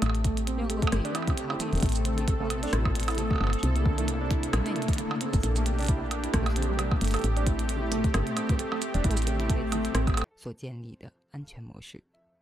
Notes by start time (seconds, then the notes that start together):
0.02 A1 A3 C4 G4, closed hi-hat, percussion blips
0.06 percussion blips
0.09 percussion blips
0.15 closed hi-hat
0.24 A3, kick, closed hi-hat
0.37 closed hi-hat
0.47 C4, closed hi-hat
0.69 A4, closed hi-hat
0.82 A3, kick, closed hi-hat
0.87 percussion blips
0.92 G1, cross-stick, closed hi-hat
1.05 D4, closed hi-hat
1.15 E4, closed hi-hat, percussion blips
1.22 percussion blips
1.27 kick, closed hi-hat, percussion blips
1.38 closed hi-hat
1.50 E4, percussion blips
1.60 A3, closed hi-hat, shaker
1.73 E1, closed hi-hat
1.75 closed hi-hat
1.78 closed hi-hat
1.80 A1 A4, kick, closed hi-hat
1.83 A3, closed hi-hat
1.86 closed hi-hat
1.89 closed hi-hat
1.92 closed hi-hat, shaker
2.05 C4, closed hi-hat
2.18 closed hi-hat
2.28 A4, kick, closed hi-hat
2.40 A3
2.50 closed hi-hat, percussion blips
2.63 D4, closed hi-hat
2.73 A1 E4, cross-stick, closed hi-hat
2.85 kick, percussion blips
2.95 closed hi-hat
3.00 closed hi-hat
3.03 closed hi-hat
3.08 E4, closed hi-hat, percussion blips
3.10 closed hi-hat
3.15 A3, closed hi-hat
3.18 closed hi-hat
3.31 kick, percussion blips
3.33 percussion blips
3.36 percussion blips
3.38 G1 A3, percussion blips
3.41 percussion blips
3.44 percussion blips
3.47 percussion blips
3.50 closed hi-hat, percussion blips
3.63 C2 C3 A#3 C4 D4 E4, closed hi-hat
3.76 closed hi-hat
3.86 A4, kick
3.98 A3, closed hi-hat
4.08 closed hi-hat
4.21 D4
4.31 E4, kick, closed hi-hat
4.43 closed hi-hat
4.53 A#1, cross-stick, closed hi-hat, percussion blips
4.66 E4, closed hi-hat
4.76 A3, closed hi-hat
4.82 closed hi-hat
4.88 kick, closed hi-hat
4.93 closed hi-hat
4.98 A3, closed hi-hat
5.11 percussion blips
5.21 C4, closed hi-hat
5.33 G1, kick, closed hi-hat, shaker
5.43 A#1 D4 G4 A4, closed hi-hat
5.56 A3, closed hi-hat, shaker
5.66 closed hi-hat
5.79 D4, closed hi-hat
5.81 closed hi-hat
5.83 closed hi-hat
5.85 closed hi-hat
5.87 closed hi-hat
5.88 E4, kick, closed hi-hat
6.11 closed hi-hat, percussion blips
6.24 E4, closed hi-hat
6.34 A#1 A3, kick, cross-stick, closed hi-hat
6.46 closed hi-hat, percussion blips
6.56 C4, closed hi-hat
6.62 closed hi-hat
6.69 G3
6.79 G3, closed hi-hat, percussion blips
6.91 kick, percussion blips
7.01 G1 A3, closed hi-hat
7.04 closed hi-hat
7.08 closed hi-hat
7.11 closed hi-hat
7.14 A4, closed hi-hat, percussion blips
7.16 closed hi-hat
7.19 closed hi-hat
7.22 A1, closed hi-hat
7.24 A3 C4, closed hi-hat
7.37 D4, closed hi-hat
7.46 E4, kick, closed hi-hat
7.59 closed hi-hat
7.69 closed hi-hat
7.82 E4
7.92 A3, closed hi-hat
8.04 kick, closed hi-hat
8.14 G1 A3, cross-stick, closed hi-hat, percussion blips
8.27 closed hi-hat
8.37 C4, closed hi-hat, percussion blips
8.49 kick, closed hi-hat
8.59 A4, closed hi-hat
8.72 A3, percussion blips
8.82 closed hi-hat, shaker
8.94 E1 D4, closed hi-hat
9.04 A1 E4, kick, closed hi-hat
9.11 closed hi-hat
9.17 closed hi-hat, shaker
9.22 closed hi-hat
9.27 closed hi-hat
9.39 E4, closed hi-hat
9.49 A3, kick, closed hi-hat
9.72 A3, closed hi-hat, percussion blips
9.85 closed hi-hat
9.95 A1 C4, cross-stick, closed hi-hat
10.07 kick, closed hi-hat, percussion blips
10.10 percussion blips
10.14 A4, closed hi-hat, percussion blips
10.17 percussion blips